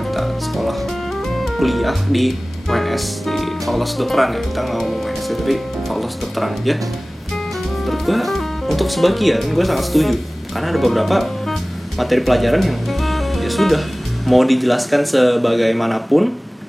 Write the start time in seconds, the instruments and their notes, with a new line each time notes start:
Already playing: upright bass G#1, grand piano F#3 A#3 C4 F4
0.04 tenor saxophone C4
0.17 upright bass A#1, ride
0.41 tenor saxophone D#4
0.52 upright bass D#2, grand piano G3 C#4 F4 C5, tenor saxophone C#4, ride
0.64 upright bass C#2
0.76 upright bass A#1, snare
0.88 upright bass C#2, tenor saxophone F4, hi-hat pedal, ride
1.11 tenor saxophone G4, ride
1.24 upright bass A#1, grand piano G3 C4 C#4 F4, tenor saxophone C5, hi-hat pedal, ride
1.47 tenor saxophone A#4, muted upright bass stroke, kick, ride
1.59 upright bass C2, grand piano G3 A#3 C#4 E4
1.83 kick
1.95 upright bass G2, hi-hat pedal, ride
2.18 ride
2.30 upright bass E2, ride
2.53 ride
2.65 upright bass F2, tenor saxophone G#4, ride
2.89 grand piano G#3 C4 D#4 G4
3.01 upright bass G2, hi-hat pedal, ride
3.24 grand piano G#3 C4 D#4 G4, tenor saxophone D#4, ride
3.37 upright bass F2, hi-hat pedal, ride
3.60 tenor saxophone D4, snare, ride
3.72 upright bass A#1
3.96 tenor saxophone C4
4.08 upright bass C2, tenor saxophone C4, ride
4.33 tenor saxophone A#3
4.43 upright bass D2, grand piano G#3 C4 D4 G4, tenor saxophone C4, hi-hat pedal, ride
4.67 ride
4.80 upright bass D#2, ride
5.03 ride
5.15 upright bass C#2, snare, hi-hat pedal, ride
5.37 grand piano G3 A#3 C#4 E4, muted upright bass stroke, kick, ride
5.51 upright bass C2, hi-hat pedal, ride
5.73 grand piano G#3 C4 D#4 F4, ride
5.85 upright bass F2, ride
6.20 upright bass G#2, hi-hat pedal, ride
6.43 grand piano G#3 C4 D4 G4
6.56 upright bass A#2, ride
6.80 grand piano D#2 G3 C4 C#4 F4, snare
6.91 upright bass D#2, ride
7.27 upright bass F2, tenor saxophone G#4, hi-hat pedal, ride
7.51 tenor saxophone F#4, snare, ride
7.63 upright bass C#2, grand piano G3 C4 C#4 F4, hi-hat pedal, ride
7.68 tenor saxophone G4
7.89 tenor saxophone D#4
8.00 upright bass D#2, ride
8.04 tenor saxophone F4
8.23 snare
8.27 tenor saxophone G4
8.35 upright bass C#2, ride
8.40 tenor saxophone D#4
8.58 tenor saxophone C4, kick
8.70 upright bass C2, grand piano G3 C4 C#4 F4, hi-hat pedal, ride
8.75 tenor saxophone C#4
8.94 tenor saxophone C4, ride
9.05 upright bass G#1, ride
9.11 tenor saxophone A#3
9.22 tenor saxophone C4
9.33 tenor saxophone A#3
9.41 upright bass A#1, tenor saxophone G#3, hi-hat pedal, ride
9.64 tenor saxophone F#3, kick, ride
9.77 upright bass C2, tenor saxophone F3, hi-hat pedal, ride
10.03 tenor saxophone G#3
10.13 upright bass D#2, ride
10.49 upright bass F2, ride
10.72 grand piano G3 C4 C#4 F4, tenor saxophone C#4
10.84 upright bass G2, hi-hat pedal, ride
10.88 tenor saxophone D#4
11.07 grand piano F#3 A#3 C4 F4, tenor saxophone C#4, ride
11.19 upright bass G#2, tenor saxophone C4, ride
11.46 tenor saxophone D#4
11.55 upright bass F2, hi-hat pedal, ride
11.91 upright bass D#2, hi-hat pedal, ride
12.25 upright bass G#1, grand piano F#3 A#3 C4 F4, ride
12.61 upright bass A#1, hi-hat pedal, ride
12.85 tenor saxophone C#4, ride
12.96 upright bass C2, tenor saxophone D#4, ride
13.20 tenor saxophone C#4, kick
13.32 upright bass D#2, grand piano G3 C4 C#4 F4, tenor saxophone A#3, ride
13.58 tenor saxophone D#4
13.67 upright bass C#2, hi-hat pedal, ride
13.93 ride
14.03 upright bass A#1, hi-hat pedal, ride
14.28 ride